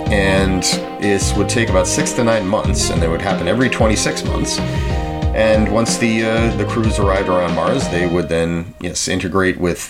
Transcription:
0.06 D#2 D#4 A#4 C5 F5 G5, kick, closed hi-hat
0.24 D#4 D#5
0.37 C4 C5, kick, closed hi-hat, tambourine
0.70 D#4 A#4 C5 F5 G5, snare, closed hi-hat
1.01 C4 C5, closed hi-hat, tambourine
1.22 C2, kick
1.35 G#1 G#3 D#4 G4 A#4 C5, closed hi-hat
1.53 closed hi-hat
1.66 G#3 D#4 G4 A#4 C5 D#5, kick, closed hi-hat, tambourine
2.00 snare, closed hi-hat
2.32 open hi-hat, tambourine
2.64 F1 F3 F4 G4 G#4 D#5, kick, closed hi-hat
2.81 F4 F5
2.96 F3 C4 F4 G4 G#4 C5 D#5, kick, closed hi-hat, tambourine
3.29 snare, closed hi-hat
3.61 F3 C4 F4 G4 G#4 C5 D#5, closed hi-hat, tambourine
3.80 G#1, kick
3.93 closed hi-hat
4.11 closed hi-hat
4.25 F3 D#4 F4 G4 G#4 D#5, kick, closed hi-hat, tambourine
4.58 C2, snare, closed hi-hat
4.76 kick
4.89 D#2 D#4 A#4 C5 F5 G5, kick, open hi-hat, tambourine
5.22 D#2 D#4 A#4 C5 F5 G5, kick, closed hi-hat
5.41 D#4 D#5
5.54 C4, kick, closed hi-hat, tambourine
5.58 C5
5.86 D#4 A#4 C5 F5 G5, snare, closed hi-hat
6.19 C4 C5, closed hi-hat, tambourine
6.37 C2, kick, closed hi-hat
6.51 G#1 G#3 D#4 G4 A#4 C5, closed hi-hat
6.69 snare, closed hi-hat
6.83 G#3 D#4 G4 A#4 C5 D#5, kick, closed hi-hat, tambourine
7.02 kick
7.16 closed hi-hat
7.48 snare, open hi-hat, tambourine
7.67 snare
7.80 D#2 D#4 A#4 C5 D#5 F5 G5, snare, floor tom, open hi-hat, tambourine

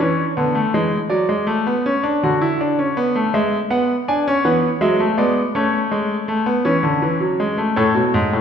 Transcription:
Already playing: C#5
0.00 E3 C#4
0.37 D3 B3
0.55 A3
0.74 E3 G#3
1.10 F#3 D5
1.29 G#3
1.47 A3
1.67 B3
1.86 C#4
2.04 D4
2.23 D3 F#4
2.41 E4
2.61 D4
2.79 C#4
2.97 B3
3.15 A3
3.34 G#3 E5
3.70 B3 F#5
4.08 D4 G#5
4.28 C#4
4.45 E3 B3 F#5
4.81 F#3 G#3 E5
5.00 A3
5.18 G#3 B3 D5
5.55 A3 C#4 C#5
5.92 G#3
6.28 A3
6.46 B3
6.65 E3 C#4
6.83 D3
7.02 E3
7.20 F#3
7.40 G#3
7.58 A3
7.76 A2 A4 C#5
7.95 B2
8.14 G#2
8.33 A2

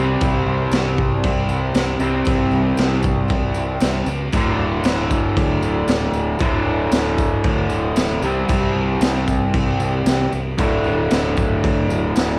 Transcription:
Already playing: C2 C3 G3
0.00 C4
0.21 C2, kick, tambourine, crash
0.46 C2
0.71 C2, snare, tambourine, crash
0.98 kick
1.24 C2, kick, crash
1.48 C2, tambourine
1.74 C2, snare, tambourine, crash
2.00 C2 C3 G3 C4, tambourine
2.25 C2, kick, tambourine, crash
2.51 C2, tambourine
2.77 C2, snare, tambourine, crash
3.02 kick, tambourine
3.28 C2, kick, tambourine, crash
3.54 C2, tambourine
3.80 C2, snare, tambourine, crash
4.06 C#2, tambourine
4.32 D1 D2 A2 D3, kick, tambourine, crash
4.58 D1
4.83 D1, snare, tambourine, crash
5.11 kick, tambourine
5.37 D2, kick, crash
5.61 D1, tambourine
5.87 D1, snare, tambourine, crash
6.12 D1, tambourine
6.39 D1 D2 A2 D3, kick, tambourine, crash
6.65 D1
6.91 D1, snare, tambourine, crash
7.18 kick, tambourine
7.44 D2, kick, crash
7.70 D1, tambourine
7.96 D1, snare, tambourine, crash
8.22 C2 C3 G3 C4, tambourine
8.49 C2, kick, tambourine, crash
8.75 C2
9.00 C2, snare, tambourine, crash
9.28 kick, tambourine
9.54 C2, kick, crash
9.80 C2, tambourine
10.06 C2, snare, tambourine, crash
10.33 C2, tambourine
10.58 D1 D2 A2 D3, kick, tambourine, crash
10.84 D1, tambourine
11.11 D1, snare, tambourine, crash
11.37 kick, tambourine
11.64 D2, kick, tambourine, crash
11.88 D1, tambourine
12.16 D1, snare, tambourine, crash

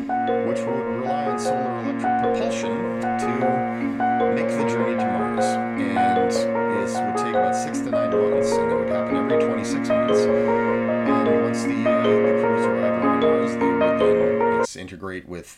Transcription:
Already playing: C#4
0.08 A#2 F#5
0.28 A#4 C5
0.47 C#5
0.67 A#4
0.87 C5
1.06 F#5
1.26 G#4
1.45 C5 F#5
1.84 C#4
2.04 F#5
2.24 A#4 C5
2.43 C#5
2.63 A#4
2.84 C5
3.03 F#5
3.22 G#4
3.41 C5 F#5
3.81 C#4
4.00 F#5
4.20 A#4 C5
4.41 C#5
4.60 A#4
4.80 C5
4.98 F#5
5.18 G#4
5.37 C5 F#5
5.77 C#4
5.96 F#5
6.16 A#4 C5
6.35 C#5
6.55 A#4
6.75 C5
6.95 F#5
7.15 G#4
7.34 C5 F#5
7.73 C#4
7.92 A#2 D#5
8.12 G#4 C5
8.32 C#5
8.52 A#4
8.71 C5
8.91 D#5
9.10 C#4 G#4
9.30 A#4 D#5
9.69 C#4
9.90 D#5
10.09 G#4 C5
10.29 C#5
10.48 A#4
10.68 C5
10.88 D#5
11.06 C#4 G#4
11.26 A#4 D#5
11.65 C#4
11.86 D#5
12.04 G#4 C5
12.24 C#5
12.43 A#4
12.64 C5
12.83 D#5
13.02 C#4 G#4
13.22 A#4 D#5
13.61 C#4 A#4
13.81 D#5
14.01 G#4 C5
14.21 C#5
14.40 A#4
14.59 C5

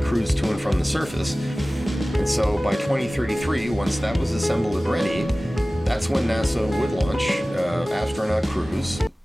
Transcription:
Already playing: C#3 G#3 B3 C#4 E4 G#4 B4
0.15 closed hi-hat
0.30 C#2, kick
0.43 snare, closed hi-hat
0.72 C#2, kick, closed hi-hat
1.01 closed hi-hat
1.15 C#2
1.29 C#3, closed hi-hat
1.58 C#2, snare
1.87 C2, snare
2.01 snare
2.14 C#2 C#3 G#3 B3 C#4 E4 G#4 B4, kick, closed hi-hat
2.43 C#2, kick, closed hi-hat
2.57 B4
2.71 C#5, muted fingered electric bass stroke, snare, closed hi-hat
2.87 C#3
3.01 closed hi-hat
3.15 C#2
3.28 G#4, closed hi-hat
3.44 E2
3.58 closed hi-hat
3.72 C#2
3.86 C#2, snare, closed hi-hat
4.14 E2 E3 D#4 E4 G#4 B4, kick, open hi-hat
4.43 G#4, closed hi-hat
4.72 E2, closed hi-hat
4.85 B4
4.99 C#5, snare, closed hi-hat
5.15 E3
5.29 kick, closed hi-hat
5.44 B2
5.56 G#4, kick, closed hi-hat
5.72 D#2
5.86 kick, closed hi-hat
6.01 E2
6.14 D#2 D#4 E4 G#4 C#5, snare, closed hi-hat
6.42 C#2 C#3 C#4 E4 G#4 B4, kick, open hi-hat
6.72 G#4, closed hi-hat
7.01 C#2, kick, closed hi-hat
7.14 B4
7.28 C#5, muted fingered electric bass stroke, snare, closed hi-hat
7.43 C#3, closed hi-hat
7.58 closed hi-hat
7.72 B2
7.86 G#4, closed hi-hat
8.01 C#2
8.15 closed hi-hat
8.29 E2
8.43 C#2, snare, closed hi-hat
8.72 F1, open hi-hat
9.00 F#1 C#4 E4 F#4 A4, kick, closed hi-hat

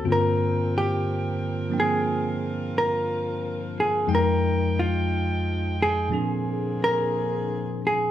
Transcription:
Already playing: C4
0.04 G2 D3 F3 A#3 C4 F4 A#4 G5
0.12 A#4
0.78 G4
1.70 F3 A#3 C4 D4 G5
1.80 G#4
2.04 F4
2.78 A#4
3.80 G#4
4.07 F2 F3 G#3 D#4 G5
4.15 A#4
4.79 F4
5.82 G#4
6.09 A#2 D3 F3 A#3 C4 D4 G#4
6.13 G#4
6.84 A#4
7.87 G#4

